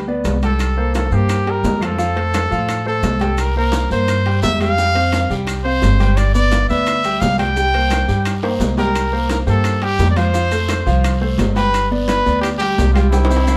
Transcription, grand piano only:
0.08 0.36 B3 medium
0.08 0.36 B4 medium
0.08 0.37 D5 medium
0.42 0.71 G3 medium
0.42 0.71 G4 medium
0.42 0.71 G5 medium
0.77 1.06 A#3 medium
0.77 1.06 A#4 medium
0.77 1.06 C5 medium
1.12 1.41 A#3 medium
1.12 1.41 A#4 medium
1.12 1.41 C5 medium
1.46 1.75 G3 medium
1.46 1.75 G4 medium
1.46 1.76 G5 medium
1.81 1.95 F3 medium
1.81 1.96 F4 medium
1.81 1.96 F5 medium
1.98 2.13 F3 medium
1.98 2.13 F4 medium
1.98 2.13 F5 medium
2.16 2.45 A3 medium
2.16 2.45 A4 medium
2.16 2.45 C5 medium
2.51 2.80 F3 medium
2.51 2.80 F4 medium
2.51 2.80 F5 medium
2.86 3.14 A3 medium
2.86 3.15 A4 medium
2.86 3.15 C5 medium
3.21 3.49 G3 medium
3.21 3.49 G4 medium
3.21 3.50 G5 medium
3.57 3.85 A#3 medium
3.57 3.85 A#4 medium
3.57 3.85 C5 medium
3.91 4.20 A#3 medium
3.91 4.20 A#4 medium
3.91 4.20 C5 medium
4.26 4.54 G3 medium
4.26 4.54 G4 medium
4.26 4.55 G5 medium
4.61 4.75 G3 medium
4.61 4.75 G4 medium
4.61 4.75 G5 medium
4.78 4.92 G3 medium
4.78 4.92 G4 medium
4.78 4.93 G5 medium
4.95 5.24 C4 medium
4.95 5.24 C5 medium
4.95 5.24 F5 medium
5.30 5.58 G3 medium
5.30 5.59 G4 medium
5.30 5.59 G5 medium
5.65 5.93 C4 medium
5.65 5.93 C5 medium
5.65 5.94 F5 medium
6.00 6.28 G3 medium
6.00 6.28 G4 medium
6.00 6.28 G5 medium
6.35 6.63 B3 medium
6.35 6.63 B4 medium
6.35 6.63 D5 medium
6.70 6.98 B3 medium
6.70 6.98 B4 medium
6.70 6.99 D5 medium
7.05 7.33 G3 medium
7.05 7.33 G4 medium
7.05 7.33 G5 medium
7.39 7.53 G3 medium
7.39 7.53 G4 medium
7.39 7.53 G5 medium
7.56 7.71 G3 medium
7.56 7.71 G4 medium
7.56 7.71 G5 medium
7.74 8.02 A#3 medium
7.74 8.03 A#4 medium
7.74 8.03 C5 medium
8.08 8.37 G3 medium
8.08 8.37 G4 medium
8.08 8.37 G5 medium
8.43 8.71 A#3 medium
8.43 8.72 A#4 medium
8.43 8.72 C5 medium
8.78 9.06 G3 medium
8.78 9.06 G4 medium
8.78 9.07 G5 medium
9.12 9.41 A#3 medium
9.12 9.41 A#4 medium
9.12 9.41 C5 medium
9.46 9.75 A#3 medium
9.46 9.75 G4 medium
9.46 9.76 C5 medium
9.82 10.11 G3 medium
9.82 10.11 G4 medium
9.82 10.11 G5 medium
10.16 10.31 F3 medium
10.16 10.31 F4 medium
10.16 10.31 F5 medium
10.34 10.48 F3 medium
10.34 10.49 F4 medium
10.34 10.49 F5 medium
10.51 10.80 A3 medium
10.51 10.80 A4 medium
10.51 10.80 C5 medium
10.86 11.15 F3 medium
10.86 11.15 F4 medium
10.86 11.15 F5 medium
11.21 11.50 A3 medium
11.21 11.50 A4 medium
11.21 11.50 C5 medium
11.56 11.85 G3 medium
11.56 11.85 G4 medium
11.56 11.85 G5 medium
11.91 12.20 B3 medium
11.91 12.20 B4 medium
11.91 12.20 D5 medium
12.26 12.54 B3 medium
12.26 12.55 B4 medium
12.26 12.55 D5 medium
12.61 12.89 G3 medium
12.61 12.90 G4 medium
12.61 12.90 G5 medium
12.96 13.10 G3 medium
12.96 13.10 G4 medium
12.96 13.10 G5 medium
13.12 13.27 G3 medium
13.12 13.27 G4 medium
13.12 13.28 G5 medium
13.30 13.56 C4 medium
13.30 13.56 C5 medium
13.30 13.56 E5 medium

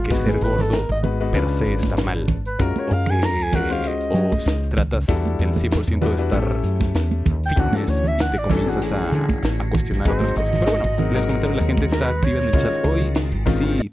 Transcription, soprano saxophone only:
0.00 0.14 F4 medium
0.13 0.31 F#4 medium
0.29 0.45 G#4 medium
0.43 0.63 B4 medium
0.61 0.76 A4 medium
0.75 0.91 A#4 medium
0.92 1.00 D#5 medium
2.47 2.64 B4 medium
2.62 2.81 A#4 medium
2.79 2.94 C#5 medium
2.93 3.12 F5 medium
3.10 3.27 G#5 medium
3.25 3.44 A#5 medium
3.43 3.57 G#5 medium
3.55 3.74 F#5 medium
3.73 3.89 F5 medium
3.87 4.79 D#5 medium
7.46 7.61 G5 medium
7.60 7.78 F#5 medium
7.77 7.91 A4 medium
7.90 8.09 C#5 medium
8.07 8.23 E5 medium
8.21 8.40 F#5 loud
8.38 8.54 D5 medium
8.52 8.70 A4 medium
8.69 8.84 F#4 medium
8.83 9.45 G#4 medium
10.08 10.36 C5 medium
10.38 11.26 D#5 loud
11.94 12.25 B4 medium
12.24 13.17 C#5 medium

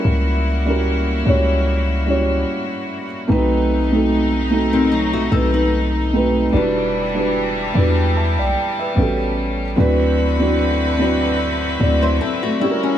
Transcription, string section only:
0.00 3.26 A#3 medium
0.00 3.25 E4 medium
0.00 3.25 F#4 medium
3.29 6.50 B2 medium
3.29 6.50 A3 medium
3.29 6.50 D#4 medium
6.54 8.95 E3 medium
6.54 9.75 G3 medium
6.54 8.95 D4 medium
6.54 8.95 E4 medium
8.97 9.77 A3 medium
8.97 9.77 C#4 medium
9.77 12.59 D3 medium
9.77 12.59 C4 medium
9.77 12.98 E4 medium
9.77 12.59 F#4 medium
9.77 12.59 B4 medium
12.62 12.98 A#3 medium
12.62 12.98 F#4 medium

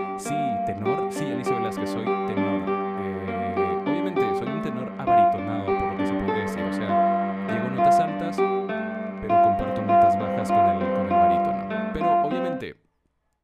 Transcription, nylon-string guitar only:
0.00 0.15 G4 medium
0.25 0.65 A#3 medium
0.85 1.06 G4 medium
1.16 1.36 D4 medium
1.46 1.66 G4 medium
1.77 1.97 D4 medium
2.06 2.26 G4 medium
2.37 2.56 D4 medium
2.67 3.07 G4 medium
3.28 3.47 A#3 medium
3.57 3.77 G4 medium
3.86 4.06 D4 medium
4.16 4.36 G4 medium
4.46 4.86 A3 medium
5.07 5.27 F4 medium
5.38 5.58 D4 medium
5.68 5.87 G4 medium
5.99 6.18 D4 medium
6.28 6.48 A4 medium
6.57 6.77 D4 medium
6.89 7.28 F4 medium
7.48 7.68 A3 medium
7.78 7.98 F4 medium
8.07 8.28 D4 medium
8.38 8.58 G4 medium
8.69 9.08 A3 medium
9.29 9.49 F4 medium
9.59 9.79 C4 medium
9.89 10.09 F4 medium
10.20 10.39 C4 medium
10.49 10.69 F4 medium
10.80 11.00 C4 medium
11.10 11.50 F4 medium
11.70 11.90 A3 medium
12.01 12.20 F4 medium
12.31 12.50 C4 medium

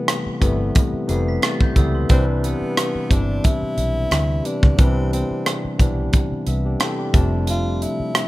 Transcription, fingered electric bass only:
0.26 muted fingered electric bass stroke soft
0.42 0.70 G1 medium
0.93 muted fingered electric bass stroke soft
1.09 1.37 F1 medium
1.76 2.04 C#2 medium
2.10 2.53 C2 medium
2.61 muted fingered electric bass stroke soft
2.95 muted fingered electric bass stroke soft
3.11 3.39 G1 medium
3.62 muted fingered electric bass stroke soft
3.77 4.06 B1 medium
4.11 4.39 D2 medium
4.63 4.76 C#2 medium
4.79 5.22 C2 medium
5.30 muted fingered electric bass stroke soft
5.65 muted fingered electric bass stroke soft
5.80 6.08 B1 medium
6.32 muted fingered electric bass stroke soft
6.47 6.75 C2 medium
7.14 7.85 F1 medium
8.00 muted fingered electric bass stroke soft

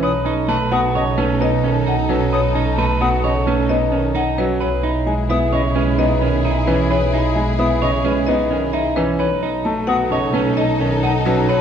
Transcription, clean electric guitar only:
0.03 0.33 B4 medium
0.26 0.56 D#4 medium
0.49 0.79 B4 medium
0.72 1.02 F#4 medium
0.95 1.25 C#5 medium
1.18 1.48 C#4 medium
1.41 1.71 D#4 medium
1.64 1.93 C#4 medium
1.87 2.16 D#4 medium
2.10 2.39 C#4 medium
2.33 2.62 B4 medium
2.55 2.85 D#4 medium
2.78 3.08 B4 medium
3.01 3.31 F#4 medium
3.24 3.54 C#5 medium
3.47 3.77 C#4 medium
3.70 3.99 D#4 medium
3.92 4.22 C#4 medium
4.15 4.45 D#4 medium
4.38 4.68 C#4 medium
4.60 4.91 B4 medium
4.83 5.14 D#4 medium
5.30 5.60 E4 medium
5.53 5.83 C#5 medium
5.76 6.06 C#4 medium
5.98 6.28 D#4 medium
6.22 6.51 C#4 medium
6.45 6.74 D#4 medium
6.68 6.97 C#4 medium
6.90 7.20 B4 medium
7.13 7.43 D#4 medium
7.59 7.89 E4 medium
7.82 8.12 C#5 medium
8.05 8.35 C#4 medium
8.28 8.57 D#4 medium
8.51 8.80 C#4 medium
8.73 9.03 D#4 medium
8.97 9.26 C#4 medium
9.20 9.49 B4 medium
9.43 9.72 D#4 medium
9.89 10.18 F#4 medium
10.12 10.41 C#5 medium
10.35 10.64 C#4 medium
10.57 10.87 D#4 medium
10.81 11.10 C#4 medium
11.03 11.33 D#4 medium
11.26 11.55 C#4 medium
11.49 11.61 B4 medium

